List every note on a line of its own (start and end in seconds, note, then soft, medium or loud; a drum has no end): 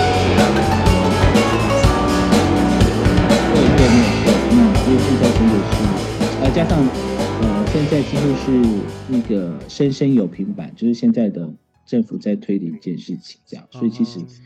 0.00 0.12 F#1 medium
0.00 1.09 F#2 medium
0.00 1.09 C#3 loud
0.00 1.10 F#3 medium
0.00 1.09 A3 loud
0.00 1.08 C#4 loud
0.00 1.82 C#4 medium
0.00 3.74 F#4 medium
0.00 1.82 A4 medium
0.00 0.37 F#5 loud
0.13 0.36 F#1 medium
0.13 closed hi-hat medium
0.26 high conga medium
0.38 0.60 C#2 medium
0.38 0.44 F#5 loud
0.38 snare loud
0.38 closed hi-hat loud
0.50 high conga medium
0.56 0.71 G5 loud
0.62 0.85 F#1 medium
0.62 closed hi-hat medium
0.62 low conga medium
0.72 0.86 A5 loud
0.86 1.09 F#2 medium
0.86 1.04 C#5 loud
0.86 kick loud
0.86 closed hi-hat medium
0.86 high conga medium
1.04 1.19 A4 medium
1.10 1.33 F#1 medium
1.10 1.33 F#2 medium
1.10 1.34 C#3 medium
1.10 1.34 F#3 medium
1.10 1.34 A3 medium
1.10 1.33 C#4 medium
1.10 closed hi-hat medium
1.21 1.36 B4 medium
1.21 kick medium
1.21 snare soft
1.34 1.80 A1 medium
1.34 1.82 F#2 medium
1.34 1.82 C#3 medium
1.34 1.83 F#3 medium
1.34 1.83 A3 medium
1.34 1.52 C#5 loud
1.34 snare loud
1.34 closed hi-hat loud
1.38 1.84 C#4 medium
1.47 closed hi-hat medium
1.47 high conga medium
1.53 1.69 C5 loud
1.59 closed hi-hat medium
1.59 low conga medium
1.70 1.85 C#5 medium
1.70 closed hi-hat medium
1.83 2.06 B1 medium
1.83 3.03 B2 medium
1.83 3.04 F#3 loud
1.83 3.04 B3 medium
1.83 3.76 D4 medium
1.83 3.03 D4 loud
1.83 3.76 B4 loud
1.83 3.51 D5 medium
1.83 kick loud
1.83 closed hi-hat loud
1.83 low conga medium
2.08 2.30 B1 medium
2.08 closed hi-hat medium
2.08 low conga medium
2.20 high conga medium
2.31 2.54 F#1 medium
2.31 snare loud
2.31 closed hi-hat loud
2.44 high conga medium
2.56 2.79 B1 medium
2.56 closed hi-hat medium
2.56 low conga medium
2.68 snare soft
2.68 closed hi-hat soft
2.80 3.03 A2 loud
2.80 kick loud
2.80 closed hi-hat loud
2.80 high conga medium
2.93 closed hi-hat soft
3.04 3.28 B1 medium
3.04 3.27 B2 medium
3.04 3.28 F#3 medium
3.04 3.28 B3 medium
3.04 3.28 D4 medium
3.04 kick medium
3.04 closed hi-hat medium
3.04 high conga medium
3.17 kick medium
3.28 3.52 B1 medium
3.28 3.76 B2 medium
3.28 3.76 F#3 medium
3.28 3.77 B3 medium
3.28 3.78 D4 medium
3.28 snare loud
3.28 closed hi-hat loud
3.42 closed hi-hat soft
3.42 high conga medium
3.53 3.76 B1 medium
3.53 snare medium
3.53 low conga medium
3.65 floor tom medium
3.65 low conga medium
3.76 4.01 A1 medium
3.76 4.01 A2 medium
3.76 4.01 E3 medium
3.76 4.02 A3 medium
3.76 4.26 E4 medium
3.76 4.25 A4 medium
3.76 4.86 C5 medium
3.76 kick loud
3.76 crash loud
3.89 closed hi-hat soft
3.89 high conga medium
4.01 4.25 A1 medium
4.01 4.22 A2 medium
4.01 4.22 E3 medium
4.01 closed hi-hat medium
4.01 low conga medium
4.26 4.72 C2 medium
4.26 4.74 C3 loud
4.26 4.74 G3 loud
4.26 4.74 C4 medium
4.26 4.75 C4 loud
4.26 4.74 G4 medium
4.26 snare loud
4.26 closed hi-hat loud
4.39 closed hi-hat soft
4.50 closed hi-hat medium
4.50 low conga medium
4.62 high conga medium
4.73 4.86 A1 medium
4.73 4.86 A2 medium
4.73 4.87 E3 medium
4.73 4.86 E4 medium
4.73 4.86 A4 medium
4.73 kick medium
4.73 closed hi-hat medium
4.86 5.32 G1 medium
4.86 5.34 G2 loud
4.86 5.34 D3 loud
4.86 5.34 G3 loud
4.86 5.35 D4 medium
4.86 5.35 G4 medium
4.86 5.35 D5 medium
4.99 closed hi-hat medium
4.99 high conga medium
5.23 snare loud
5.23 closed hi-hat loud
5.35 5.81 A1 loud
5.35 5.83 A2 medium
5.35 5.83 E3 medium
5.35 5.84 A3 loud
5.35 8.12 E4 medium
5.35 8.12 A4 medium
5.35 8.12 C5 medium
5.35 kick loud
5.47 closed hi-hat medium
5.47 low conga medium
5.72 kick loud
5.72 closed hi-hat loud
5.84 5.96 D2 medium
5.84 5.96 D3 medium
5.84 5.96 A3 loud
5.84 kick medium
5.84 closed hi-hat soft
5.84 high conga medium
5.96 6.19 A1 medium
5.96 6.16 A2 medium
5.96 6.16 E3 medium
5.96 snare soft
5.96 closed hi-hat medium
6.08 closed hi-hat soft
6.08 high conga medium
6.20 6.44 A1 medium
6.20 6.40 A2 medium
6.20 6.41 E3 medium
6.20 snare loud
6.20 closed hi-hat loud
6.44 6.68 A1 medium
6.44 6.68 A2 medium
6.44 6.68 E3 medium
6.44 6.69 A3 loud
6.44 kick loud
6.44 closed hi-hat medium
6.44 low conga medium
6.57 closed hi-hat soft
6.57 high conga medium
6.69 6.92 E2 medium
6.69 6.92 E3 loud
6.69 6.93 B3 loud
6.69 6.94 E4 loud
6.69 kick loud
6.69 closed hi-hat medium
6.82 closed hi-hat soft
6.93 7.17 C2 medium
6.93 7.17 C3 medium
6.93 7.17 G3 medium
6.93 7.17 C4 medium
6.93 closed hi-hat medium
6.93 high conga medium
7.06 closed hi-hat soft
7.17 7.41 G1 medium
7.17 7.41 G2 medium
7.17 7.41 D3 loud
7.17 7.42 G3 medium
7.17 snare loud
7.17 closed hi-hat loud
7.41 7.65 D#2 medium
7.41 7.65 D#3 medium
7.41 7.66 A#3 medium
7.41 7.66 D#4 medium
7.41 kick loud
7.41 closed hi-hat medium
7.41 low conga medium
7.55 closed hi-hat soft
7.66 7.89 A1 medium
7.66 7.90 A2 medium
7.66 7.90 E3 loud
7.66 7.91 A3 loud
7.66 kick loud
7.66 crash loud
7.78 closed hi-hat soft
7.78 high conga medium
7.90 8.13 A1 medium
7.90 8.11 A2 medium
7.90 8.11 E3 medium
7.90 closed hi-hat medium
7.90 low conga medium
8.03 high conga medium
8.15 8.61 C2 loud
8.15 8.63 C3 loud
8.15 8.64 G3 loud
8.15 8.63 C4 medium
8.15 8.64 C4 loud
8.15 8.63 G4 medium
8.15 8.75 C5 medium
8.15 snare loud
8.15 closed hi-hat loud
8.28 closed hi-hat soft
8.40 closed hi-hat medium
8.40 low conga medium
8.51 high conga medium
8.63 8.75 A1 medium
8.63 8.76 A2 medium
8.63 8.76 E3 medium
8.63 8.76 E4 medium
8.63 8.75 A4 medium
8.63 kick medium
8.63 closed hi-hat medium
8.75 9.21 G1 medium
8.75 9.24 G2 loud
8.75 9.24 D3 loud
8.75 9.24 G3 loud
8.75 9.24 D4 medium
8.75 9.24 G4 medium
8.75 9.24 D5 medium
8.88 closed hi-hat medium
8.88 high conga medium
9.12 snare loud
9.12 closed hi-hat loud
9.24 9.58 A1 loud
9.24 9.60 A2 medium
9.24 9.60 E3 medium
9.24 9.60 A3 loud
9.24 11.53 E4 medium
9.24 11.53 A4 medium
9.24 11.53 C5 medium
9.24 kick loud
9.37 closed hi-hat medium
9.37 low conga medium
9.60 9.84 D2 medium
9.60 9.84 D3 medium
9.60 9.85 A3 loud
9.60 9.85 D4 loud
9.60 kick loud
9.60 closed hi-hat loud
9.60 low conga medium
9.72 closed hi-hat medium
9.72 high conga medium
9.85 10.08 G2 loud
9.85 10.09 G3 medium
9.85 10.09 D4 loud
9.85 10.10 G4 loud
9.85 kick loud
9.85 closed hi-hat medium
9.97 closed hi-hat soft
9.97 high conga medium
10.10 10.32 A1 medium
10.10 10.33 A2 loud
10.10 10.33 E3 loud
10.10 10.33 A3 loud
10.10 snare loud
10.10 closed hi-hat loud
10.33 10.57 A2 medium
10.33 10.57 A3 medium
10.33 10.58 E4 medium
10.33 10.58 A4 loud
10.33 kick loud
10.33 closed hi-hat medium
10.33 high conga medium
10.33 low conga medium
10.45 closed hi-hat soft
10.45 high conga medium
10.58 10.81 A1 medium
10.58 10.81 A2 loud
10.58 10.82 E3 loud
10.58 10.82 A3 loud
10.58 kick medium
10.58 closed hi-hat loud
10.71 closed hi-hat soft
10.82 11.05 C2 medium
10.82 11.06 C3 medium
10.82 11.06 G3 medium
10.82 11.06 C4 medium
10.82 closed hi-hat medium
10.82 high conga medium
10.95 closed hi-hat soft
11.07 11.29 G2 medium
11.07 11.30 G3 medium
11.07 11.31 D4 medium
11.07 11.31 G4 loud
11.07 snare medium
11.30 11.54 D2 medium
11.30 11.54 D3 medium
11.30 11.55 A3 medium
11.30 11.55 D4 medium
11.30 mid tom medium
11.30 low conga medium
11.43 floor tom loud